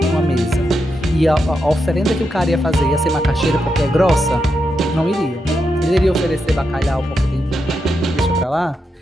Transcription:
0.01 F2 D#3 A#3 C4 F4, closed hi-hat
0.37 closed hi-hat
0.51 D#2 D#3 A#3 C4, kick
0.69 C2, snare, closed hi-hat
1.01 D#2 F2 D#3 A#3 C4, kick, closed hi-hat
1.37 D#2, kick, closed hi-hat
1.53 A#3 C4, closed hi-hat
1.70 D2, closed hi-hat
2.05 snare, closed hi-hat
2.21 A#3 C4
2.39 D2, closed hi-hat
2.73 D#2 D#3 A#3 D4 A#4, kick, closed hi-hat
2.77 G4
3.09 closed hi-hat
3.24 D2 A#3 D4 G4, kick
3.40 A#1 C5, snare, closed hi-hat
3.50 A#4
3.57 G#4
3.66 A#4
3.75 A#1 D#3 A#3 D4 G#4, kick, closed hi-hat
4.09 C2 A#4, kick, closed hi-hat
4.26 D4 G4, closed hi-hat
4.30 A#3
4.44 D2, kick, closed hi-hat
4.78 snare, closed hi-hat
4.93 D4 G4
4.97 A#3
5.13 G4, closed hi-hat
5.45 D#2 D#3 A#3 D4 F4 G4, closed hi-hat
5.82 closed hi-hat
5.97 D2 D4 G4, kick
6.01 A#3
6.14 A#1, snare, closed hi-hat
6.49 D2 A#3 D4 G4, kick, closed hi-hat
6.82 D2, kick, closed hi-hat
6.99 A#3 D4 G4
7.16 C2, kick, closed hi-hat
7.51 snare
7.67 A#3 D4 G4, snare
7.85 E2, snare
8.02 snare
8.18 F2 D#3 A#3 C4 A#4, kick, closed hi-hat
8.35 closed hi-hat

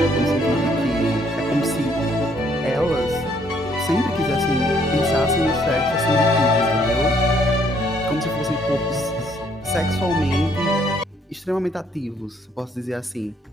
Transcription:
Already playing: G1 D5
0.03 B3 G4 D5 B5
0.15 D4 B4 G5
0.26 B3 G4 D5 B5
0.39 A1 D4 E4 A4 C#5 E5
0.53 C#4 E4 C#5 A5
0.65 E4 A4 E5
0.77 C#4 E4 C#5 A5
0.88 A1 C#4 E4 A4 E5
1.01 C#4 E4 C#5 A5
1.13 E4 A4 E5
1.26 C#4 E4 C#5 A5
1.38 A1 E4 A4 E5
1.51 C#4 E4 C#5 A5
1.62 E4 A4 E5
1.74 C#4 E4 C#5 A5
1.86 A1 E4 A4 E5
1.98 C#4 E4 C#5 A5
2.11 E4 A4 E5
2.22 C#4 E4 C#5 A5
2.35 D2 F#4 A4 B4 D5
2.81 E1 E2 A4 F#5
3.25 F#1 F#2 F#4 A4 D5 A5
3.50 C#6
3.71 F#4 B5
3.95 A5
4.15 E1 E2 G4 G5
4.59 A4 C#5
4.82 F#5
5.03 G4 E5
5.26 F#5
5.47 F#4 B4 E5 A5
5.70 G5
5.93 A1 A2 G4 C#5 A5
6.59 G5
6.81 B1 B2 F#4 D5 F#5
7.29 G4
7.51 D5
7.74 A1 A2 A4 C#5 F#5
8.23 A2 A4 C#5 E5
8.48 B2
8.70 A2
8.94 C#3
9.18 B2
9.41 A2
9.64 F#1 F#2 F#4 D5 F#5
9.76 A4 F#5
9.88 F#4 D5
10.00 A4 F#5
10.09 F#1 F#2 F#4 D5 A5
10.22 A4 F#5
10.32 F#4 D5 C#6
10.44 A4 F#5
10.55 G1 G2 B4 D5 B5
10.67 G4 B4
10.78 B4 D5
10.87 G4 B4
10.99 G2 B4 D5 C#6

